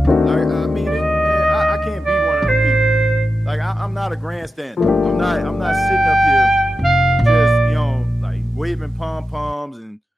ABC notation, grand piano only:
X:1
M:4/4
L:1/8
Q:"Swing" 1/4=50
K:Dphr
V:1 name="Grand piano"
f z6 z | z8 |]
V:2 name="Grand piano"
[E,A,CD^F]8 | [F,A,B,DG]8 |]